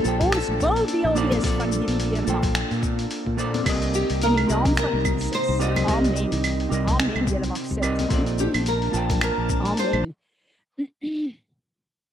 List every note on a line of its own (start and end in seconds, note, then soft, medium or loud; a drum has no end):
0.00 5.84 A#3 medium
0.00 1.12 A#3 medium
0.00 3.62 D4 medium
0.00 0.33 A4 loud
0.00 3.62 A4 medium
0.04 0.40 A#1 medium
0.04 1.13 F4 medium
0.04 1.13 A4 medium
0.04 1.14 C5 medium
0.04 1.15 G5 medium
0.04 shaker medium
0.21 kick loud
0.21 open hi-hat soft
0.21 low conga medium
0.21 shaker soft
0.32 3.07 A4 loud
0.32 finger snap medium
0.32 open hi-hat medium
0.32 shaker soft
0.48 0.82 A#1 medium
0.60 kick medium
0.60 high conga soft
0.60 shaker medium
0.76 open hi-hat soft
0.76 shaker soft
0.88 open hi-hat medium
0.88 shaker soft
1.04 1.38 A#1 medium
1.15 1.41 A#3 medium
1.15 1.41 F4 medium
1.15 1.41 A4 medium
1.15 1.41 C5 medium
1.15 1.42 D5 loud
1.15 shaker medium
1.32 open hi-hat soft
1.32 high conga medium
1.32 low conga medium
1.32 shaker soft
1.42 1.79 A#1 medium
1.42 2.23 A#3 medium
1.42 2.24 F4 medium
1.42 2.25 A4 medium
1.42 2.25 C5 medium
1.42 kick loud
1.42 open hi-hat medium
1.42 shaker soft
1.47 2.26 D5 medium
1.60 open hi-hat soft
1.60 shaker soft
1.72 shaker medium
1.88 2.21 A#1 medium
1.88 open hi-hat soft
1.88 shaker soft
2.00 open hi-hat medium
2.00 shaker soft
2.15 open hi-hat soft
2.15 shaker soft
2.25 2.63 A#1 medium
2.25 3.34 A#3 medium
2.25 3.35 F4 medium
2.25 3.36 A4 medium
2.25 3.36 C5 medium
2.25 shaker medium
2.30 3.37 G5 medium
2.43 kick loud
2.43 open hi-hat soft
2.43 low conga medium
2.43 shaker soft
2.55 finger snap medium
2.55 open hi-hat soft
2.55 shaker soft
2.71 3.04 A#2 medium
2.71 open hi-hat soft
2.71 shaker soft
2.83 kick medium
2.83 high conga medium
2.83 shaker medium
2.99 open hi-hat soft
2.99 shaker soft
3.11 open hi-hat medium
3.11 shaker soft
3.26 3.60 A#2 medium
3.26 kick medium
3.37 3.63 A#3 medium
3.37 3.63 F4 medium
3.37 3.63 A4 medium
3.37 3.64 C5 medium
3.37 3.64 D5 loud
3.37 shaker medium
3.54 open hi-hat soft
3.54 high conga medium
3.54 shaker soft
3.64 4.02 C2 loud
3.64 8.06 C3 medium
3.64 4.45 C4 medium
3.64 8.06 D#4 medium
3.64 4.46 G4 medium
3.64 4.47 A#4 medium
3.64 4.47 D5 medium
3.64 kick loud
3.64 open hi-hat medium
3.64 crash medium
3.64 claves medium
3.64 shaker soft
3.69 4.48 D#5 medium
3.82 open hi-hat soft
3.82 shaker soft
3.94 4.23 G4 medium
3.94 shaker medium
4.10 4.43 C2 medium
4.10 open hi-hat soft
4.10 shaker soft
4.22 4.74 A#4 medium
4.22 open hi-hat medium
4.22 shaker soft
4.37 open hi-hat soft
4.37 claves medium
4.47 4.85 C2 medium
4.47 5.57 C4 medium
4.47 5.57 G4 medium
4.47 5.58 A#4 medium
4.47 5.58 D5 medium
4.47 shaker medium
4.52 5.59 D#5 medium
4.65 kick loud
4.65 open hi-hat soft
4.65 low conga medium
4.65 shaker soft
4.77 5.34 A#4 loud
4.77 finger snap medium
4.77 open hi-hat medium
4.77 shaker soft
4.93 5.27 C2 medium
5.05 kick loud
5.05 high conga medium
5.05 claves medium
5.05 shaker medium
5.21 open hi-hat soft
5.21 shaker soft
5.33 5.60 C5 medium
5.33 open hi-hat medium
5.33 shaker soft
5.49 5.82 C2 medium
5.59 5.84 C4 medium
5.59 5.85 G4 medium
5.59 7.80 G4 medium
5.59 5.85 A#4 medium
5.59 5.86 D5 medium
5.59 5.86 D#5 loud
5.59 shaker medium
5.76 open hi-hat soft
5.76 high conga medium
5.76 low conga loud
5.76 claves medium
5.76 shaker soft
5.86 6.24 C2 loud
5.86 6.67 C4 medium
5.86 8.08 C4 medium
5.86 6.68 G4 medium
5.86 6.69 A#4 medium
5.86 6.69 D5 medium
5.86 kick loud
5.86 open hi-hat medium
5.86 shaker soft
5.91 6.70 D#5 medium
6.04 open hi-hat soft
6.04 shaker soft
6.16 shaker medium
6.32 6.66 C2 medium
6.32 open hi-hat soft
6.32 shaker soft
6.44 open hi-hat medium
6.44 claves medium
6.44 shaker soft
6.60 open hi-hat soft
6.69 7.07 C2 medium
6.69 7.79 C4 medium
6.69 7.79 G4 medium
6.69 7.80 A#4 medium
6.69 7.81 D5 medium
6.69 shaker medium
6.74 7.81 D#5 medium
6.88 kick loud
6.88 open hi-hat soft
6.88 low conga medium
6.88 shaker soft
7.00 finger snap medium
7.00 open hi-hat soft
7.00 shaker soft
7.15 7.49 C2 medium
7.15 claves medium
7.27 kick loud
7.27 high conga medium
7.27 shaker medium
7.43 open hi-hat soft
7.43 shaker soft
7.55 open hi-hat medium
7.55 shaker soft
7.71 8.04 C2 medium
7.71 kick medium
7.82 8.07 C4 loud
7.82 8.07 G4 medium
7.82 8.08 A#4 medium
7.82 8.08 D5 medium
7.82 8.08 D#5 loud
7.82 claves medium
7.82 shaker medium
7.99 open hi-hat soft
7.99 high conga medium
7.99 shaker soft
8.09 8.46 A#1 loud
8.09 8.90 A#3 medium
8.09 10.05 A#3 medium
8.09 10.05 D4 medium
8.09 8.91 F4 medium
8.09 8.91 A4 medium
8.09 8.92 C5 medium
8.09 10.05 A5 medium
8.09 kick loud
8.09 open hi-hat medium
8.09 shaker soft
8.14 8.93 D5 medium
8.26 open hi-hat soft
8.26 shaker soft
8.38 8.47 G4 medium
8.38 shaker medium
8.54 8.88 A#1 medium
8.54 open hi-hat soft
8.54 claves medium
8.54 shaker soft
8.66 9.23 A#4 medium
8.66 open hi-hat soft
8.66 shaker soft
8.82 open hi-hat soft
8.92 9.29 A#1 medium
8.92 10.01 A#3 medium
8.92 10.02 F4 medium
8.92 10.03 C5 medium
8.92 10.02 A5 medium
8.92 shaker medium
8.97 10.04 G5 medium
9.10 kick loud
9.10 open hi-hat soft
9.10 low conga medium
9.10 shaker soft
9.21 9.79 A#4 loud
9.21 finger snap medium
9.21 open hi-hat soft
9.21 claves medium
9.21 shaker soft
9.38 9.71 A#1 medium
9.49 kick loud
9.49 high conga medium
9.49 shaker medium
9.65 open hi-hat soft
9.65 shaker soft
9.77 10.05 C5 medium
9.77 open hi-hat medium
9.77 shaker soft
9.93 10.05 A#1 medium
9.93 claves medium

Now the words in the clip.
ons wil deel wees van hierdie weermag. In die naam van Jesus. Amen. Amen. Julle mag sit. Amen.